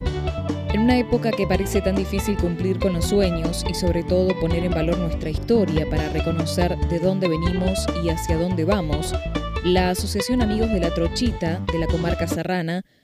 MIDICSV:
0, 0, Header, 1, 5, 480
1, 0, Start_track
1, 0, Tempo, 422535
1, 68, Time_signature, 7, 3, 24, 8
1, 14053, End_track
2, 0, Start_track
2, 0, Title_t, "Clean electric guitar"
2, 0, Program_c, 0, 27
2, 72, Note_on_c, 0, 66, 77
2, 311, Note_off_c, 0, 66, 0
2, 311, Note_on_c, 0, 76, 72
2, 543, Note_off_c, 0, 76, 0
2, 543, Note_on_c, 0, 74, 78
2, 787, Note_off_c, 0, 74, 0
2, 795, Note_on_c, 0, 69, 81
2, 1274, Note_off_c, 0, 69, 0
2, 1509, Note_on_c, 0, 72, 81
2, 1748, Note_on_c, 0, 67, 78
2, 1751, Note_off_c, 0, 72, 0
2, 1990, Note_on_c, 0, 76, 71
2, 1991, Note_off_c, 0, 67, 0
2, 2229, Note_off_c, 0, 76, 0
2, 2229, Note_on_c, 0, 74, 82
2, 2471, Note_off_c, 0, 74, 0
2, 2485, Note_on_c, 0, 69, 80
2, 2960, Note_off_c, 0, 69, 0
2, 3204, Note_on_c, 0, 72, 76
2, 3439, Note_off_c, 0, 72, 0
2, 3456, Note_on_c, 0, 66, 84
2, 3682, Note_on_c, 0, 76, 74
2, 3685, Note_off_c, 0, 66, 0
2, 3924, Note_off_c, 0, 76, 0
2, 3924, Note_on_c, 0, 74, 88
2, 4159, Note_off_c, 0, 74, 0
2, 4161, Note_on_c, 0, 69, 81
2, 4638, Note_off_c, 0, 69, 0
2, 4883, Note_on_c, 0, 71, 75
2, 5118, Note_off_c, 0, 71, 0
2, 5124, Note_on_c, 0, 66, 77
2, 5359, Note_off_c, 0, 66, 0
2, 5366, Note_on_c, 0, 76, 77
2, 5598, Note_off_c, 0, 76, 0
2, 5603, Note_on_c, 0, 74, 80
2, 5838, Note_off_c, 0, 74, 0
2, 6561, Note_on_c, 0, 71, 77
2, 6796, Note_off_c, 0, 71, 0
2, 6801, Note_on_c, 0, 66, 84
2, 7036, Note_off_c, 0, 66, 0
2, 7039, Note_on_c, 0, 76, 78
2, 7271, Note_off_c, 0, 76, 0
2, 7271, Note_on_c, 0, 74, 86
2, 7510, Note_off_c, 0, 74, 0
2, 7514, Note_on_c, 0, 69, 84
2, 7991, Note_off_c, 0, 69, 0
2, 8239, Note_on_c, 0, 72, 85
2, 8473, Note_off_c, 0, 72, 0
2, 8484, Note_on_c, 0, 67, 85
2, 8716, Note_off_c, 0, 67, 0
2, 8723, Note_on_c, 0, 76, 82
2, 8949, Note_off_c, 0, 76, 0
2, 8954, Note_on_c, 0, 74, 78
2, 9190, Note_off_c, 0, 74, 0
2, 9190, Note_on_c, 0, 69, 82
2, 9668, Note_off_c, 0, 69, 0
2, 9905, Note_on_c, 0, 72, 82
2, 10141, Note_on_c, 0, 66, 92
2, 10145, Note_off_c, 0, 72, 0
2, 10382, Note_on_c, 0, 76, 78
2, 10383, Note_off_c, 0, 66, 0
2, 10618, Note_off_c, 0, 76, 0
2, 10622, Note_on_c, 0, 74, 90
2, 10864, Note_off_c, 0, 74, 0
2, 10864, Note_on_c, 0, 69, 80
2, 11345, Note_off_c, 0, 69, 0
2, 11585, Note_on_c, 0, 71, 85
2, 11826, Note_off_c, 0, 71, 0
2, 11830, Note_on_c, 0, 66, 93
2, 12068, Note_off_c, 0, 66, 0
2, 12077, Note_on_c, 0, 76, 81
2, 12312, Note_off_c, 0, 76, 0
2, 12319, Note_on_c, 0, 74, 77
2, 12553, Note_off_c, 0, 74, 0
2, 12565, Note_on_c, 0, 69, 77
2, 13037, Note_off_c, 0, 69, 0
2, 13277, Note_on_c, 0, 71, 79
2, 13513, Note_off_c, 0, 71, 0
2, 13518, Note_on_c, 0, 66, 83
2, 13747, Note_on_c, 0, 76, 75
2, 13754, Note_off_c, 0, 66, 0
2, 13979, Note_off_c, 0, 76, 0
2, 13979, Note_on_c, 0, 74, 80
2, 14053, Note_off_c, 0, 74, 0
2, 14053, End_track
3, 0, Start_track
3, 0, Title_t, "Clean electric guitar"
3, 0, Program_c, 1, 27
3, 67, Note_on_c, 1, 50, 74
3, 312, Note_on_c, 1, 64, 70
3, 562, Note_off_c, 1, 64, 0
3, 566, Note_on_c, 1, 64, 65
3, 798, Note_off_c, 1, 64, 0
3, 802, Note_on_c, 1, 64, 70
3, 1028, Note_on_c, 1, 45, 68
3, 1287, Note_on_c, 1, 60, 59
3, 1524, Note_off_c, 1, 64, 0
3, 1528, Note_on_c, 1, 64, 65
3, 1731, Note_off_c, 1, 60, 0
3, 1751, Note_off_c, 1, 45, 0
3, 1752, Note_off_c, 1, 50, 0
3, 1767, Note_on_c, 1, 45, 72
3, 2007, Note_on_c, 1, 59, 66
3, 2237, Note_off_c, 1, 64, 0
3, 2242, Note_on_c, 1, 67, 63
3, 2484, Note_off_c, 1, 59, 0
3, 2489, Note_on_c, 1, 59, 63
3, 2719, Note_on_c, 1, 40, 66
3, 2721, Note_off_c, 1, 45, 0
3, 2968, Note_on_c, 1, 55, 60
3, 3194, Note_off_c, 1, 59, 0
3, 3199, Note_on_c, 1, 59, 55
3, 3422, Note_off_c, 1, 40, 0
3, 3435, Note_on_c, 1, 40, 79
3, 3681, Note_off_c, 1, 59, 0
3, 3685, Note_on_c, 1, 62, 67
3, 3928, Note_off_c, 1, 67, 0
3, 3933, Note_on_c, 1, 66, 62
3, 4163, Note_off_c, 1, 62, 0
3, 4168, Note_on_c, 1, 62, 60
3, 4398, Note_on_c, 1, 47, 56
3, 4641, Note_off_c, 1, 55, 0
3, 4655, Note_on_c, 1, 55, 60
3, 4889, Note_off_c, 1, 62, 0
3, 4894, Note_on_c, 1, 62, 61
3, 5087, Note_off_c, 1, 47, 0
3, 5115, Note_off_c, 1, 40, 0
3, 5124, Note_off_c, 1, 55, 0
3, 5126, Note_on_c, 1, 43, 74
3, 5137, Note_on_c, 1, 50, 64
3, 5144, Note_on_c, 1, 59, 68
3, 5149, Note_off_c, 1, 62, 0
3, 5154, Note_on_c, 1, 62, 68
3, 5158, Note_off_c, 1, 66, 0
3, 5163, Note_on_c, 1, 66, 78
3, 5359, Note_off_c, 1, 62, 0
3, 5373, Note_on_c, 1, 62, 62
3, 5590, Note_off_c, 1, 66, 0
3, 5604, Note_on_c, 1, 66, 66
3, 5825, Note_off_c, 1, 59, 0
3, 5834, Note_off_c, 1, 62, 0
3, 5839, Note_on_c, 1, 59, 63
3, 5952, Note_off_c, 1, 59, 0
3, 5952, Note_on_c, 1, 62, 51
3, 6065, Note_off_c, 1, 43, 0
3, 6078, Note_on_c, 1, 43, 59
3, 6328, Note_on_c, 1, 59, 63
3, 6552, Note_off_c, 1, 62, 0
3, 6576, Note_on_c, 1, 62, 50
3, 6766, Note_off_c, 1, 43, 0
3, 6768, Note_off_c, 1, 66, 0
3, 6771, Note_off_c, 1, 59, 0
3, 6775, Note_off_c, 1, 62, 0
3, 8480, Note_off_c, 1, 50, 0
3, 14053, End_track
4, 0, Start_track
4, 0, Title_t, "Fingered electric bass"
4, 0, Program_c, 2, 33
4, 66, Note_on_c, 2, 38, 103
4, 159, Note_off_c, 2, 38, 0
4, 182, Note_on_c, 2, 38, 90
4, 277, Note_off_c, 2, 38, 0
4, 426, Note_on_c, 2, 42, 96
4, 789, Note_off_c, 2, 42, 0
4, 789, Note_on_c, 2, 38, 93
4, 974, Note_off_c, 2, 38, 0
4, 1030, Note_on_c, 2, 38, 88
4, 1123, Note_off_c, 2, 38, 0
4, 1270, Note_on_c, 2, 50, 86
4, 1455, Note_off_c, 2, 50, 0
4, 1629, Note_on_c, 2, 38, 84
4, 1723, Note_off_c, 2, 38, 0
4, 1745, Note_on_c, 2, 33, 105
4, 1840, Note_off_c, 2, 33, 0
4, 1870, Note_on_c, 2, 33, 98
4, 1963, Note_off_c, 2, 33, 0
4, 2108, Note_on_c, 2, 38, 108
4, 2467, Note_off_c, 2, 38, 0
4, 2467, Note_on_c, 2, 33, 92
4, 2654, Note_off_c, 2, 33, 0
4, 2709, Note_on_c, 2, 33, 90
4, 2803, Note_off_c, 2, 33, 0
4, 2959, Note_on_c, 2, 45, 93
4, 3141, Note_off_c, 2, 45, 0
4, 3330, Note_on_c, 2, 33, 85
4, 3416, Note_off_c, 2, 33, 0
4, 3433, Note_on_c, 2, 28, 100
4, 3525, Note_off_c, 2, 28, 0
4, 3560, Note_on_c, 2, 28, 92
4, 3650, Note_off_c, 2, 28, 0
4, 3795, Note_on_c, 2, 33, 104
4, 4151, Note_off_c, 2, 33, 0
4, 4151, Note_on_c, 2, 28, 92
4, 4337, Note_off_c, 2, 28, 0
4, 4395, Note_on_c, 2, 28, 97
4, 4487, Note_off_c, 2, 28, 0
4, 4639, Note_on_c, 2, 40, 92
4, 4821, Note_off_c, 2, 40, 0
4, 4993, Note_on_c, 2, 30, 76
4, 5086, Note_off_c, 2, 30, 0
4, 5115, Note_on_c, 2, 31, 108
4, 5207, Note_off_c, 2, 31, 0
4, 5230, Note_on_c, 2, 31, 106
4, 5324, Note_off_c, 2, 31, 0
4, 5473, Note_on_c, 2, 35, 97
4, 5829, Note_off_c, 2, 35, 0
4, 5829, Note_on_c, 2, 31, 99
4, 6014, Note_off_c, 2, 31, 0
4, 6067, Note_on_c, 2, 31, 87
4, 6161, Note_off_c, 2, 31, 0
4, 6304, Note_on_c, 2, 43, 93
4, 6491, Note_off_c, 2, 43, 0
4, 6668, Note_on_c, 2, 31, 83
4, 6762, Note_off_c, 2, 31, 0
4, 6787, Note_on_c, 2, 38, 99
4, 6881, Note_off_c, 2, 38, 0
4, 6914, Note_on_c, 2, 38, 97
4, 7005, Note_off_c, 2, 38, 0
4, 7151, Note_on_c, 2, 42, 95
4, 7507, Note_off_c, 2, 42, 0
4, 7507, Note_on_c, 2, 38, 90
4, 7692, Note_off_c, 2, 38, 0
4, 7747, Note_on_c, 2, 38, 101
4, 7840, Note_off_c, 2, 38, 0
4, 8005, Note_on_c, 2, 50, 91
4, 8183, Note_off_c, 2, 50, 0
4, 8360, Note_on_c, 2, 38, 78
4, 8448, Note_off_c, 2, 38, 0
4, 8467, Note_on_c, 2, 33, 108
4, 8560, Note_off_c, 2, 33, 0
4, 8584, Note_on_c, 2, 33, 102
4, 8678, Note_off_c, 2, 33, 0
4, 8831, Note_on_c, 2, 38, 104
4, 9184, Note_off_c, 2, 38, 0
4, 9184, Note_on_c, 2, 33, 99
4, 9369, Note_off_c, 2, 33, 0
4, 9425, Note_on_c, 2, 33, 107
4, 9518, Note_off_c, 2, 33, 0
4, 9669, Note_on_c, 2, 45, 99
4, 9852, Note_off_c, 2, 45, 0
4, 10026, Note_on_c, 2, 33, 85
4, 10118, Note_off_c, 2, 33, 0
4, 10135, Note_on_c, 2, 28, 116
4, 10231, Note_off_c, 2, 28, 0
4, 10270, Note_on_c, 2, 28, 98
4, 10361, Note_off_c, 2, 28, 0
4, 10508, Note_on_c, 2, 33, 106
4, 10861, Note_off_c, 2, 33, 0
4, 10861, Note_on_c, 2, 28, 91
4, 11047, Note_off_c, 2, 28, 0
4, 11104, Note_on_c, 2, 28, 98
4, 11196, Note_off_c, 2, 28, 0
4, 11341, Note_on_c, 2, 40, 88
4, 11527, Note_off_c, 2, 40, 0
4, 11710, Note_on_c, 2, 28, 92
4, 11800, Note_off_c, 2, 28, 0
4, 11826, Note_on_c, 2, 31, 110
4, 11918, Note_off_c, 2, 31, 0
4, 11937, Note_on_c, 2, 31, 111
4, 12033, Note_off_c, 2, 31, 0
4, 12183, Note_on_c, 2, 35, 107
4, 12548, Note_off_c, 2, 35, 0
4, 12548, Note_on_c, 2, 31, 100
4, 12732, Note_off_c, 2, 31, 0
4, 12790, Note_on_c, 2, 31, 93
4, 12881, Note_off_c, 2, 31, 0
4, 13019, Note_on_c, 2, 43, 85
4, 13207, Note_off_c, 2, 43, 0
4, 13388, Note_on_c, 2, 31, 81
4, 13480, Note_off_c, 2, 31, 0
4, 13506, Note_on_c, 2, 38, 105
4, 13599, Note_off_c, 2, 38, 0
4, 13620, Note_on_c, 2, 38, 106
4, 13716, Note_off_c, 2, 38, 0
4, 13857, Note_on_c, 2, 42, 107
4, 14053, Note_off_c, 2, 42, 0
4, 14053, End_track
5, 0, Start_track
5, 0, Title_t, "Drums"
5, 66, Note_on_c, 9, 36, 109
5, 73, Note_on_c, 9, 49, 93
5, 73, Note_on_c, 9, 55, 78
5, 179, Note_off_c, 9, 36, 0
5, 187, Note_off_c, 9, 49, 0
5, 187, Note_off_c, 9, 55, 0
5, 306, Note_on_c, 9, 36, 79
5, 313, Note_on_c, 9, 51, 70
5, 322, Note_on_c, 9, 38, 40
5, 419, Note_off_c, 9, 36, 0
5, 427, Note_off_c, 9, 51, 0
5, 436, Note_off_c, 9, 38, 0
5, 552, Note_on_c, 9, 51, 95
5, 561, Note_on_c, 9, 38, 114
5, 665, Note_off_c, 9, 51, 0
5, 674, Note_off_c, 9, 38, 0
5, 784, Note_on_c, 9, 36, 84
5, 787, Note_on_c, 9, 51, 64
5, 898, Note_off_c, 9, 36, 0
5, 901, Note_off_c, 9, 51, 0
5, 1026, Note_on_c, 9, 36, 116
5, 1027, Note_on_c, 9, 51, 97
5, 1140, Note_off_c, 9, 36, 0
5, 1141, Note_off_c, 9, 51, 0
5, 1276, Note_on_c, 9, 51, 70
5, 1285, Note_on_c, 9, 38, 34
5, 1389, Note_off_c, 9, 51, 0
5, 1399, Note_off_c, 9, 38, 0
5, 1519, Note_on_c, 9, 51, 71
5, 1528, Note_on_c, 9, 38, 38
5, 1633, Note_off_c, 9, 51, 0
5, 1642, Note_off_c, 9, 38, 0
5, 1749, Note_on_c, 9, 36, 104
5, 1752, Note_on_c, 9, 51, 105
5, 1862, Note_off_c, 9, 36, 0
5, 1865, Note_off_c, 9, 51, 0
5, 1988, Note_on_c, 9, 36, 82
5, 1988, Note_on_c, 9, 51, 84
5, 2102, Note_off_c, 9, 36, 0
5, 2102, Note_off_c, 9, 51, 0
5, 2228, Note_on_c, 9, 51, 103
5, 2237, Note_on_c, 9, 38, 119
5, 2342, Note_off_c, 9, 51, 0
5, 2351, Note_off_c, 9, 38, 0
5, 2470, Note_on_c, 9, 51, 81
5, 2471, Note_on_c, 9, 36, 77
5, 2584, Note_off_c, 9, 51, 0
5, 2585, Note_off_c, 9, 36, 0
5, 2713, Note_on_c, 9, 51, 113
5, 2714, Note_on_c, 9, 36, 114
5, 2826, Note_off_c, 9, 51, 0
5, 2827, Note_off_c, 9, 36, 0
5, 2955, Note_on_c, 9, 51, 76
5, 3068, Note_off_c, 9, 51, 0
5, 3190, Note_on_c, 9, 51, 70
5, 3194, Note_on_c, 9, 36, 76
5, 3303, Note_off_c, 9, 51, 0
5, 3307, Note_off_c, 9, 36, 0
5, 3435, Note_on_c, 9, 36, 106
5, 3438, Note_on_c, 9, 51, 96
5, 3549, Note_off_c, 9, 36, 0
5, 3551, Note_off_c, 9, 51, 0
5, 3671, Note_on_c, 9, 51, 78
5, 3676, Note_on_c, 9, 36, 88
5, 3680, Note_on_c, 9, 38, 35
5, 3785, Note_off_c, 9, 51, 0
5, 3790, Note_off_c, 9, 36, 0
5, 3794, Note_off_c, 9, 38, 0
5, 3909, Note_on_c, 9, 51, 95
5, 3918, Note_on_c, 9, 38, 120
5, 4022, Note_off_c, 9, 51, 0
5, 4031, Note_off_c, 9, 38, 0
5, 4148, Note_on_c, 9, 51, 64
5, 4155, Note_on_c, 9, 36, 84
5, 4261, Note_off_c, 9, 51, 0
5, 4268, Note_off_c, 9, 36, 0
5, 4396, Note_on_c, 9, 36, 121
5, 4396, Note_on_c, 9, 51, 98
5, 4509, Note_off_c, 9, 51, 0
5, 4510, Note_off_c, 9, 36, 0
5, 4634, Note_on_c, 9, 51, 65
5, 4748, Note_off_c, 9, 51, 0
5, 4873, Note_on_c, 9, 51, 74
5, 4987, Note_off_c, 9, 51, 0
5, 5114, Note_on_c, 9, 51, 93
5, 5116, Note_on_c, 9, 36, 107
5, 5227, Note_off_c, 9, 51, 0
5, 5229, Note_off_c, 9, 36, 0
5, 5353, Note_on_c, 9, 51, 76
5, 5354, Note_on_c, 9, 36, 82
5, 5467, Note_off_c, 9, 51, 0
5, 5468, Note_off_c, 9, 36, 0
5, 5589, Note_on_c, 9, 51, 101
5, 5598, Note_on_c, 9, 38, 113
5, 5702, Note_off_c, 9, 51, 0
5, 5712, Note_off_c, 9, 38, 0
5, 5822, Note_on_c, 9, 51, 76
5, 5830, Note_on_c, 9, 36, 84
5, 5936, Note_off_c, 9, 51, 0
5, 5943, Note_off_c, 9, 36, 0
5, 6071, Note_on_c, 9, 36, 114
5, 6184, Note_off_c, 9, 36, 0
5, 6304, Note_on_c, 9, 47, 71
5, 6418, Note_off_c, 9, 47, 0
5, 6437, Note_on_c, 9, 38, 72
5, 6547, Note_on_c, 9, 36, 94
5, 6551, Note_off_c, 9, 38, 0
5, 6660, Note_off_c, 9, 36, 0
5, 6776, Note_on_c, 9, 57, 121
5, 6786, Note_on_c, 9, 36, 105
5, 6889, Note_off_c, 9, 57, 0
5, 6899, Note_off_c, 9, 36, 0
5, 7021, Note_on_c, 9, 51, 88
5, 7027, Note_on_c, 9, 36, 80
5, 7134, Note_off_c, 9, 51, 0
5, 7141, Note_off_c, 9, 36, 0
5, 7258, Note_on_c, 9, 51, 105
5, 7267, Note_on_c, 9, 38, 117
5, 7371, Note_off_c, 9, 51, 0
5, 7380, Note_off_c, 9, 38, 0
5, 7509, Note_on_c, 9, 36, 85
5, 7510, Note_on_c, 9, 51, 78
5, 7623, Note_off_c, 9, 36, 0
5, 7623, Note_off_c, 9, 51, 0
5, 7750, Note_on_c, 9, 36, 116
5, 7751, Note_on_c, 9, 51, 107
5, 7863, Note_off_c, 9, 36, 0
5, 7864, Note_off_c, 9, 51, 0
5, 7987, Note_on_c, 9, 51, 71
5, 7996, Note_on_c, 9, 38, 34
5, 8101, Note_off_c, 9, 51, 0
5, 8110, Note_off_c, 9, 38, 0
5, 8230, Note_on_c, 9, 51, 77
5, 8344, Note_off_c, 9, 51, 0
5, 8470, Note_on_c, 9, 36, 114
5, 8474, Note_on_c, 9, 51, 91
5, 8583, Note_off_c, 9, 36, 0
5, 8587, Note_off_c, 9, 51, 0
5, 8709, Note_on_c, 9, 36, 89
5, 8710, Note_on_c, 9, 51, 77
5, 8719, Note_on_c, 9, 38, 42
5, 8823, Note_off_c, 9, 36, 0
5, 8823, Note_off_c, 9, 51, 0
5, 8832, Note_off_c, 9, 38, 0
5, 8947, Note_on_c, 9, 51, 106
5, 8956, Note_on_c, 9, 38, 127
5, 9061, Note_off_c, 9, 51, 0
5, 9070, Note_off_c, 9, 38, 0
5, 9180, Note_on_c, 9, 51, 77
5, 9184, Note_on_c, 9, 36, 88
5, 9189, Note_on_c, 9, 38, 36
5, 9294, Note_off_c, 9, 51, 0
5, 9298, Note_off_c, 9, 36, 0
5, 9303, Note_off_c, 9, 38, 0
5, 9413, Note_on_c, 9, 51, 110
5, 9422, Note_on_c, 9, 36, 120
5, 9526, Note_off_c, 9, 51, 0
5, 9535, Note_off_c, 9, 36, 0
5, 9660, Note_on_c, 9, 51, 79
5, 9773, Note_off_c, 9, 51, 0
5, 9900, Note_on_c, 9, 51, 86
5, 9902, Note_on_c, 9, 36, 78
5, 10013, Note_off_c, 9, 51, 0
5, 10016, Note_off_c, 9, 36, 0
5, 10138, Note_on_c, 9, 51, 108
5, 10140, Note_on_c, 9, 36, 110
5, 10252, Note_off_c, 9, 51, 0
5, 10253, Note_off_c, 9, 36, 0
5, 10379, Note_on_c, 9, 51, 88
5, 10381, Note_on_c, 9, 36, 79
5, 10388, Note_on_c, 9, 38, 40
5, 10492, Note_off_c, 9, 51, 0
5, 10495, Note_off_c, 9, 36, 0
5, 10502, Note_off_c, 9, 38, 0
5, 10620, Note_on_c, 9, 51, 109
5, 10630, Note_on_c, 9, 38, 125
5, 10734, Note_off_c, 9, 51, 0
5, 10743, Note_off_c, 9, 38, 0
5, 10857, Note_on_c, 9, 51, 82
5, 10861, Note_on_c, 9, 36, 83
5, 10971, Note_off_c, 9, 51, 0
5, 10974, Note_off_c, 9, 36, 0
5, 11099, Note_on_c, 9, 51, 122
5, 11100, Note_on_c, 9, 36, 121
5, 11212, Note_off_c, 9, 51, 0
5, 11214, Note_off_c, 9, 36, 0
5, 11337, Note_on_c, 9, 51, 73
5, 11451, Note_off_c, 9, 51, 0
5, 11582, Note_on_c, 9, 51, 80
5, 11696, Note_off_c, 9, 51, 0
5, 11823, Note_on_c, 9, 36, 110
5, 11825, Note_on_c, 9, 51, 98
5, 11937, Note_off_c, 9, 36, 0
5, 11938, Note_off_c, 9, 51, 0
5, 12064, Note_on_c, 9, 36, 79
5, 12068, Note_on_c, 9, 51, 78
5, 12077, Note_on_c, 9, 38, 41
5, 12178, Note_off_c, 9, 36, 0
5, 12182, Note_off_c, 9, 51, 0
5, 12191, Note_off_c, 9, 38, 0
5, 12304, Note_on_c, 9, 51, 111
5, 12313, Note_on_c, 9, 38, 111
5, 12418, Note_off_c, 9, 51, 0
5, 12427, Note_off_c, 9, 38, 0
5, 12548, Note_on_c, 9, 36, 87
5, 12551, Note_on_c, 9, 51, 74
5, 12661, Note_off_c, 9, 36, 0
5, 12665, Note_off_c, 9, 51, 0
5, 12789, Note_on_c, 9, 36, 111
5, 12792, Note_on_c, 9, 51, 104
5, 12902, Note_off_c, 9, 36, 0
5, 12906, Note_off_c, 9, 51, 0
5, 13036, Note_on_c, 9, 51, 69
5, 13045, Note_on_c, 9, 38, 34
5, 13150, Note_off_c, 9, 51, 0
5, 13159, Note_off_c, 9, 38, 0
5, 13270, Note_on_c, 9, 36, 72
5, 13279, Note_on_c, 9, 51, 78
5, 13288, Note_on_c, 9, 38, 38
5, 13383, Note_off_c, 9, 36, 0
5, 13393, Note_off_c, 9, 51, 0
5, 13402, Note_off_c, 9, 38, 0
5, 13508, Note_on_c, 9, 36, 113
5, 13509, Note_on_c, 9, 49, 107
5, 13621, Note_off_c, 9, 36, 0
5, 13622, Note_off_c, 9, 49, 0
5, 13747, Note_on_c, 9, 36, 81
5, 13748, Note_on_c, 9, 51, 83
5, 13757, Note_on_c, 9, 38, 38
5, 13860, Note_off_c, 9, 36, 0
5, 13862, Note_off_c, 9, 51, 0
5, 13871, Note_off_c, 9, 38, 0
5, 13980, Note_on_c, 9, 51, 114
5, 13989, Note_on_c, 9, 38, 114
5, 14053, Note_off_c, 9, 38, 0
5, 14053, Note_off_c, 9, 51, 0
5, 14053, End_track
0, 0, End_of_file